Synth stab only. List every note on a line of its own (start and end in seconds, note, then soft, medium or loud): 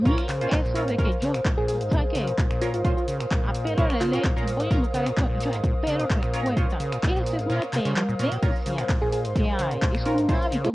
0.06 0.15 C#4 loud
0.06 0.15 F4 medium
0.06 0.15 A#4 loud
0.41 0.47 C#4 medium
0.41 0.47 F4 medium
0.41 0.47 C5 medium
0.75 0.81 C#4 medium
0.75 0.81 F4 medium
0.75 0.81 A#4 medium
0.99 1.05 C#4 medium
0.99 1.05 F4 medium
0.99 1.05 A#4 loud
2.61 2.67 C#4 loud
2.61 2.67 F4 medium
2.61 2.67 A#4 loud
2.85 2.91 C#4 medium
2.85 2.91 F4 medium
2.85 2.91 C5 medium
3.78 3.87 C#4 loud
3.78 3.87 F4 medium
3.78 3.87 A#4 loud
4.13 4.19 C#4 loud
4.13 4.19 F4 medium
4.13 4.19 A#4 loud
4.36 4.42 C#4 medium
4.36 4.42 F4 medium
4.36 4.42 A#4 medium
4.71 4.77 C#4 medium
4.71 4.77 F4 medium
4.71 4.77 A#4 loud
6.33 6.39 C#4 loud
6.33 6.39 F4 medium
6.33 6.39 A#4 loud
6.57 6.63 C#4 medium
6.57 6.63 F4 medium
6.57 6.63 C5 medium
7.50 7.59 C#4 loud
7.50 7.59 F4 medium
7.50 7.59 A#4 loud
7.85 7.91 C#4 medium
7.85 7.91 F4 medium
7.85 7.91 C5 medium
8.19 8.25 C#4 medium
8.19 8.25 F4 medium
8.19 8.25 A#4 medium
8.43 8.49 C#4 medium
8.43 8.49 F4 medium
8.43 8.49 A#4 loud
10.05 10.11 C#4 loud
10.05 10.11 F4 medium
10.05 10.12 A#4 loud
10.29 10.35 C#4 medium
10.29 10.35 F4 medium
10.29 10.35 C5 medium